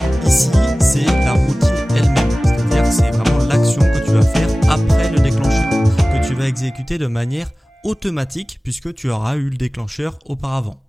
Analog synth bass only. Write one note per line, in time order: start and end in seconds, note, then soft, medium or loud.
0.00 0.16 C2 loud
0.26 0.35 C3 loud
0.40 0.48 C3 medium
0.53 0.71 C2 loud
0.81 0.89 C3 loud
0.94 1.03 C3 loud
1.08 1.26 C2 loud
1.35 1.53 C3 loud
1.62 1.80 A#1 loud
1.90 2.07 A#2 loud
2.17 2.35 A#1 loud
2.44 2.53 A#2 loud
2.58 2.67 A#2 loud
2.71 2.89 A#1 loud
2.99 3.08 A#2 loud
3.12 3.21 A#2 loud
3.26 3.44 A#1 loud
3.53 3.71 A#2 loud
3.81 3.98 A1 loud
4.08 4.26 A2 loud
4.35 4.53 A1 loud
4.62 4.71 A2 loud
4.76 4.85 A2 loud
4.90 5.07 A1 loud
5.17 5.26 A2 loud
5.30 5.39 A2 loud
5.44 5.62 A1 loud
5.71 5.89 A2 loud
5.99 6.24 D2 loud